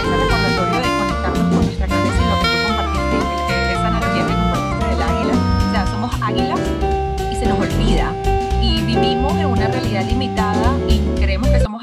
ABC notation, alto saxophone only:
X:1
M:4/4
L:1/16
Q:"Swing" 1/4=226
K:Bblyd
V:1 name="Alto saxophone"
A4 G4 F2 E2 D4 | B,8 z4 D3 G | F4 F4 F2 E2 D4 | F4 F4 F2 E2 B,4 |
F4 D2 D2 B,2 B,2 B,2 D2 | =B,12 z4 | [K:Edor] G2 E2 E2 G6 G4 | G2 E2 E2 G6 G4 |
G2 E2 E2 G6 G4 | G2 E2 E2 G6 G4 | z12 d2 =c2 |]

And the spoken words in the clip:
ese recordatorio de conectarnos con nuestra grandeza y lo que tú compartiste eh, esa analogía que compartiste del águila, o sea, somos águilas y se nos olvida y vivimos en una realidad limitada y creemos que somos